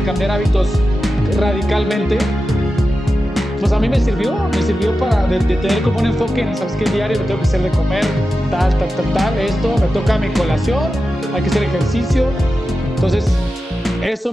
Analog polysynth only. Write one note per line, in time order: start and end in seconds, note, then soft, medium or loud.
0.00 1.58 G#3 medium
0.00 1.58 C4 medium
0.00 1.58 D#4 medium
0.00 1.58 G#4 medium
1.62 3.91 G#3 medium
1.62 3.91 C#4 medium
1.62 3.91 F4 medium
1.62 3.91 G#4 medium
3.95 6.24 A#3 medium
3.95 6.24 D#4 medium
3.95 6.24 F#4 medium
3.95 6.24 A#4 medium
6.28 8.57 C4 medium
6.28 8.57 D#4 medium
6.28 8.57 G#4 medium
6.28 8.57 C5 medium
8.61 10.90 C4 medium
8.61 10.90 D#4 medium
8.61 10.90 G#4 medium
8.61 10.90 C5 medium
10.94 12.08 C#4 medium
10.94 12.08 F4 medium
10.94 12.08 G#4 medium
10.94 12.08 C#5 medium
12.10 13.24 C4 medium
12.10 13.24 F4 medium
12.10 13.24 A4 medium
12.10 13.24 C5 medium
13.27 14.06 C#4 medium
13.27 14.06 F4 medium
13.27 14.06 A#4 medium
13.27 14.06 C#5 medium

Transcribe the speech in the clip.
cambiar hábitos radicalmente, pues a mí me sirvió, me sirvió para de, tener como un enfoque en, ¿sabes qué? Diario me tengo que hacer de comer tal, tal, tal, tal, esto, me toca mi colación, hay que hacer ejercicio. Entonces, eso